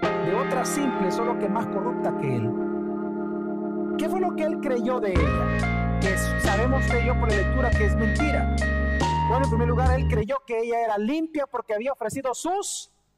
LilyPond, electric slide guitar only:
\new Staff \with { instrumentName = "Electric slide guitar" } { \time 12/8 \key f \minor \tempo 4. = 47 f''4. r1 r8 | ees''8 f''8 ees''8 ees''8 f''8 ees''8 ees''8 f''8 ees''8 bes''4. | }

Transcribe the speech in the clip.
de otra simple, solo que más corrupta que él. ¿Qué fue lo que él creyó de ella? Que sabemos usted y yo por la lectura que es mentira. Bueno, en primer lugar, él creyó que ella era limpia porque había ofrecido sus